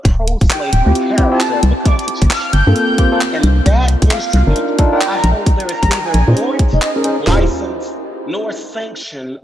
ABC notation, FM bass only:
X:1
M:4/4
L:1/16
Q:"Swing 16ths" 1/4=133
K:Dphr
V:1 name="FM bass" clef=bass
D,,,3 D,,, z2 D,,, D,, z6 C,, z | z3 G,,, z2 G,,, G,, z6 C,, z | C,,3 C,, z2 C,, G,,, z6 B,,, z | z3 B,,, z2 B,,, B,, z3 F,,, z4 |
D,,,2 z12 z2 |]